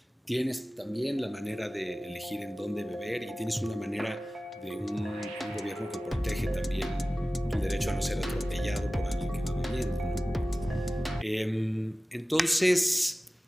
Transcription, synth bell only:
0.47 0.80 F4 medium
0.82 1.16 C5 medium
1.17 1.34 F5 loud
1.52 1.86 F4 medium
1.88 2.22 C5 loud
2.23 2.40 F5 medium
2.58 2.92 F4 medium
2.94 3.27 C5 loud
3.29 3.46 F5 medium
3.64 3.98 F4 medium
3.99 4.33 C5 loud
4.35 4.52 F5 loud
4.70 5.04 F4 medium
5.05 5.39 C5 loud
5.41 5.58 F5 loud
5.76 5.92 G#4 medium
5.94 6.10 F4 medium
6.12 6.45 F4 medium
6.47 6.80 C5 loud
6.82 6.99 F5 loud
7.17 7.51 F4 medium
7.53 7.86 C5 loud
7.88 8.05 F5 loud
8.23 8.57 F4 medium
8.59 8.92 C5 loud
8.93 9.10 F5 loud
9.29 9.63 F4 medium
9.64 9.98 C5 loud
10.00 10.17 F5 loud
10.35 10.69 F4 medium
10.70 11.04 C5 loud
11.05 11.22 F5 loud

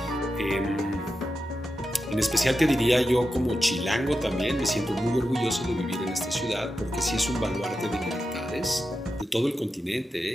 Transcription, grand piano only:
0.08 0.20 D3 medium
0.08 0.20 D4 medium
0.08 0.20 D5 medium
0.22 0.45 A#2 medium
0.22 0.45 A#3 medium
0.22 0.46 A#4 medium
0.51 0.62 D3 medium
0.51 0.62 D4 medium
0.51 0.63 D5 medium
0.65 0.88 F3 medium
0.65 0.88 F4 medium
0.65 0.88 F5 medium
0.93 1.16 A#3 medium
0.93 1.16 A#4 medium
0.93 1.17 A#5 medium
1.21 1.33 C#3 medium
1.21 1.33 C#4 medium
1.21 1.33 C#5 medium
1.50 1.73 C#3 medium
1.50 1.73 C#4 medium
1.50 1.73 C#5 medium
1.78 2.01 A#3 medium
1.78 2.02 A#4 medium
1.78 2.02 A#5 medium
2.07 2.30 C#3 medium
2.07 2.30 C#4 medium
2.07 2.31 C#5 medium
2.35 2.47 F3 medium
2.35 2.47 F4 medium
2.35 2.47 F5 medium
2.49 2.73 A#2 medium
2.49 2.73 A#3 medium
2.49 2.73 A#4 medium
2.78 2.90 D3 medium
2.78 2.90 D4 medium
2.78 2.90 D5 medium
2.92 3.16 A#3 medium
2.92 3.16 A#4 medium
2.92 3.16 A#5 medium
3.21 3.44 F3 medium
3.21 3.44 F4 medium
3.21 3.45 F5 medium
3.49 3.73 A#2 medium
3.49 3.73 A#3 medium
3.49 3.73 A#4 medium
3.78 4.01 C#3 medium
3.78 4.01 C#4 medium
3.78 4.02 C#5 medium
4.06 4.30 A#3 medium
4.06 4.30 A#4 medium
4.06 4.30 A#5 medium
4.35 4.58 C#3 medium
4.35 4.58 C#4 medium
4.35 4.59 C#5 medium
4.63 4.75 F3 medium
4.63 4.75 F4 medium
4.63 4.75 F5 medium
4.77 5.01 A#2 medium
4.77 5.01 A#3 medium
4.77 5.02 A#4 medium
5.06 5.18 D3 medium
5.06 5.18 D4 medium
5.06 5.18 D5 medium
5.21 5.44 A#3 medium
5.21 5.45 A#4 medium
5.21 5.45 A#5 medium
5.49 5.73 F3 medium
5.49 5.73 F4 medium
5.49 5.73 F5 medium
5.78 6.01 A#2 medium
5.78 6.01 A#3 medium
5.78 6.01 A#4 medium
6.06 6.30 C#3 medium
6.06 6.30 C#4 medium
6.06 6.30 C#5 medium
6.35 6.58 A#3 medium
6.35 6.58 A#4 medium
6.35 6.59 A#5 medium
6.64 6.87 C#3 medium
6.64 6.87 C#4 medium
6.64 6.87 C#5 medium
6.92 7.04 F3 medium
6.92 7.04 F4 medium
6.92 7.04 F5 medium
7.06 7.29 A#2 medium
7.06 7.30 A#3 medium
7.06 7.30 A#4 medium
7.34 7.46 D3 medium
7.34 7.47 D4 medium
7.34 7.47 D5 medium
7.49 7.73 A#3 medium
7.49 7.73 A#4 medium
7.49 7.73 A#5 medium
7.77 8.01 F3 medium
7.77 8.01 F4 medium
7.77 8.01 F5 medium
8.06 8.29 A#2 medium
8.06 8.29 A#3 medium
8.06 8.30 A#4 medium
8.34 8.58 C#3 medium
8.34 8.58 C#4 medium
8.34 8.58 C#5 medium
8.63 8.86 A#3 medium
8.63 8.86 A#4 medium
8.63 8.87 A#5 medium
8.91 9.15 C#3 medium
8.91 9.15 C#4 medium
8.91 9.15 C#5 medium

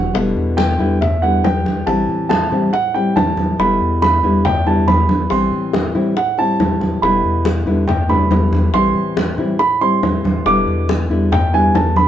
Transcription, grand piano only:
0.00 0.11 F#4 medium
0.00 0.11 F#5 medium
0.57 0.98 G5 medium
1.01 1.22 E5 medium
1.22 1.43 F#5 medium
1.44 1.84 G5 medium
1.86 2.27 A5 medium
2.29 2.70 A5 medium
2.73 2.94 F#5 medium
2.94 3.15 G5 medium
3.16 3.56 A5 medium
3.60 3.99 B5 medium
4.02 4.42 B5 medium
4.45 4.66 G5 medium
4.67 4.88 A5 medium
4.88 5.28 B5 medium
5.31 5.71 C6 medium
6.17 6.38 F#5 medium
6.39 6.99 A5 medium
7.02 7.42 B5 medium
7.88 8.09 G5 medium
8.10 8.70 B5 medium
8.74 9.14 C6 loud
9.59 9.81 B5 medium
9.81 10.42 C6 loud
10.46 10.86 D6 medium
11.32 11.53 G5 medium
11.54 11.75 G#5 medium
11.75 11.96 A5 medium
11.97 12.07 B5 medium

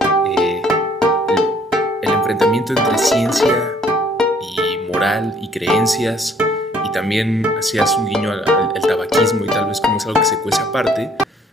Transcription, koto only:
0.00 0.70 A4 medium
0.04 1.02 G4 medium
0.70 1.72 A4 medium
1.02 2.08 G4 medium
1.72 3.48 A4 medium
2.08 2.77 G4 medium
2.77 3.87 G4 medium
3.49 4.57 A4 medium
3.87 4.93 G4 medium
4.57 6.39 A4 medium
4.94 5.67 G4 medium
5.67 6.74 G4 medium
6.40 7.44 A4 medium
6.74 7.78 G4 medium
7.44 9.14 A4 medium
7.78 8.46 G4 medium
8.46 9.48 G4 medium
9.14 10.15 A4 medium
9.48 10.51 G4 medium
10.15 11.23 A4 medium
10.52 11.19 G4 medium
11.20 11.23 G4 medium

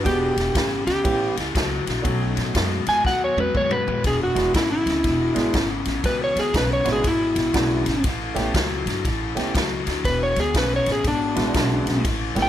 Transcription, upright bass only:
0.06 0.32 E1 medium
0.36 0.52 E1 medium
0.55 0.81 G#1 medium
0.87 1.02 D2 medium
1.05 1.31 A1 medium
1.38 1.52 C#2 medium
1.55 1.81 C#2 medium
1.87 2.02 A#1 medium
2.05 2.31 B1 medium
2.37 2.52 A2 medium
2.55 2.81 F#2 medium
2.87 3.02 E2 medium
3.05 3.31 D#2 medium
3.36 3.52 E2 medium
3.55 3.81 F#2 medium
3.87 4.02 D#2 medium
4.04 4.31 E1 medium
4.36 4.51 E1 medium
4.55 4.81 G#1 medium
4.86 5.01 D2 medium
5.04 5.31 E1 medium
5.36 5.51 G#1 medium
5.54 5.81 G#1 medium
5.85 6.01 A1 medium
6.04 6.31 C#2 medium
6.36 6.51 D2 medium
6.54 6.81 B1 medium
6.86 7.01 A1 medium
7.04 7.31 G#1 medium
7.36 7.51 A1 medium
7.54 7.81 B1 medium
7.87 8.02 G#1 medium
8.04 8.31 A1 medium
8.35 8.51 A1 medium
8.55 8.81 C#2 medium
8.86 9.01 G1 medium
9.05 9.32 A1 medium
9.36 9.52 C#2 medium
9.55 9.82 C#2 medium
9.87 10.02 D2 medium
10.05 10.31 E1 medium
10.36 10.52 D2 medium
10.54 10.81 B1 medium
10.87 11.02 A1 medium
11.05 11.32 G#1 medium
11.37 11.52 A1 medium
11.55 11.81 B1 medium
11.86 12.02 B1 medium
12.05 12.32 A1 medium
12.35 12.48 A1 medium

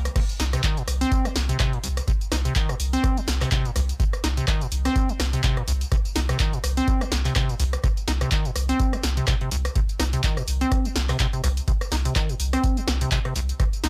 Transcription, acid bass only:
0.16 0.20 C3 medium
0.40 0.44 D#4 medium
0.53 0.62 C3 medium
0.64 0.79 D#3 medium
0.77 0.83 A#2 medium
1.01 1.27 C4 loud
1.25 1.29 F3 medium
1.49 1.58 C3 medium
1.60 1.75 C3 loud
1.73 1.79 A#2 medium
1.84 1.88 C2 loud
2.08 2.12 C3 medium
2.32 2.36 D#4 medium
2.45 2.54 C3 medium
2.56 2.71 D#3 medium
2.69 2.75 A#2 medium
2.93 3.19 C4 loud
3.17 3.21 F3 medium
3.41 3.50 C3 medium
3.52 3.67 C3 loud
3.65 3.71 A#2 medium
3.76 3.80 C2 loud
4.00 4.04 C3 medium
4.24 4.28 D#4 medium
4.37 4.46 C3 medium
4.48 4.63 D#3 medium
4.61 4.67 A#2 medium
4.85 5.11 C4 loud
5.09 5.13 F3 medium
5.33 5.42 C3 medium
5.44 5.59 C3 loud
5.57 5.63 A#2 medium
5.68 5.72 C2 loud
5.92 5.96 C3 medium
6.16 6.20 D#4 medium
6.29 6.38 C3 medium
6.40 6.55 D#3 medium
6.53 6.59 A#2 medium
6.77 7.03 C4 loud
7.01 7.05 F3 medium
7.25 7.34 C3 medium
7.49 7.55 A#2 medium
7.60 7.64 C2 loud
7.84 7.88 C3 medium
8.08 8.12 D#4 medium
8.21 8.30 C3 medium
8.32 8.47 D#3 medium
8.45 8.51 A#2 medium
8.69 8.95 C4 loud
8.93 8.97 F3 medium
9.17 9.26 C3 medium
9.28 9.35 C3 loud
9.41 9.50 C3 medium
9.52 9.56 C2 loud
9.76 9.80 C3 medium
10.00 10.04 D#4 medium
10.13 10.22 C3 medium
10.24 10.39 D#3 medium
10.37 10.43 A#2 medium
10.61 10.87 C4 loud
10.85 10.89 F3 medium
11.09 11.18 C3 medium
11.20 11.27 C3 loud
11.33 11.42 C3 medium
11.44 11.48 C2 loud
11.68 11.72 C3 medium
11.92 11.96 D#4 medium
12.05 12.14 C3 medium
12.16 12.31 D#3 medium
12.29 12.35 A#2 medium
12.53 12.79 C4 loud
12.77 12.81 F3 medium
13.01 13.10 C3 medium
13.25 13.34 C3 medium
13.36 13.40 C2 loud
13.60 13.64 C3 medium
13.84 13.88 D#4 medium

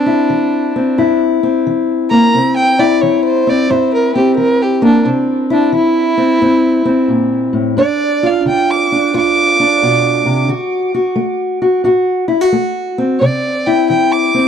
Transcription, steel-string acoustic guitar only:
0.00 0.25 C3 medium
0.00 0.75 C4 medium
0.06 0.98 E4 medium
0.30 0.93 E3 medium
0.76 1.43 C4 medium
0.98 1.61 G2 medium
0.98 2.79 E4 medium
1.43 2.34 C4 medium
1.67 2.29 E3 medium
2.11 2.37 A#3 medium
2.34 2.97 C3 medium
2.34 3.47 C4 medium
2.79 3.70 E4 medium
3.03 3.65 E3 medium
3.47 4.14 C4 medium
3.70 4.33 G2 medium
3.70 5.49 E4 medium
4.15 5.03 C4 medium
4.37 5.01 E3 medium
4.82 5.03 A#3 medium
5.05 5.68 C3 medium
5.05 6.16 C4 medium
5.50 7.78 E4 medium
5.72 6.36 E3 medium
6.18 6.40 C4 medium
6.41 7.05 G2 medium
6.41 6.84 C4 medium
6.85 7.74 C4 medium
7.08 7.52 A#2 medium
7.53 7.77 A2 medium
7.77 8.40 G2 medium
7.77 8.92 D4 medium
8.23 9.13 F4 medium
8.45 9.09 D3 medium
8.92 9.59 D4 medium
9.14 9.77 G2 medium
9.14 10.47 F4 medium
9.60 10.47 D4 medium
9.82 10.25 B2 medium
10.26 10.49 C3 medium
10.49 11.12 D3 medium
10.49 10.93 F#4 medium
10.94 11.61 F#4 medium
11.16 11.79 A3 medium
11.62 11.83 F#4 medium
11.84 12.47 A2 medium
11.84 12.28 F#4 medium
12.28 12.41 E4 medium
12.41 13.20 F#4 medium
12.52 13.15 A3 medium
12.98 13.18 C4 medium
13.21 13.84 C3 medium
13.21 14.33 C4 medium
13.67 14.48 E4 medium
13.90 14.48 E3 medium
14.34 14.48 C4 medium

